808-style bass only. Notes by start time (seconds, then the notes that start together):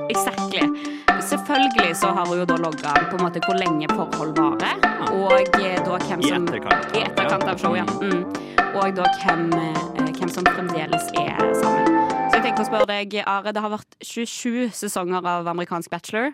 3.89 A1
4.13 A1
4.48 A2
4.60 A1
5.30 A2
5.42 A1
5.54 A1
5.77 D2
6.00 D2
6.47 D2
7.17 D2
7.41 D2
7.64 G1
7.88 B1
8.23 G2
8.35 G1
9.28 G1
9.52 F1
9.75 C2
10.11 A1
10.22 F1
10.93 F1
11.16 F1
11.40 A1
11.63 A1
11.98 A2
12.10 A1
12.80 A2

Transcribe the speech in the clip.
exactly. Selvfølgelig så har hun jo da logga på en måte hvor lenge forhold varer, Ja. og eh, da hvem I som av, I etterkant ja. av showet, ja. Mm. Mm. Og da hvem, hvem som fremdeles er sammen. Så jeg tenker å spørre deg, Are, det har vært 27 sesonger av amerikansk Bachelor.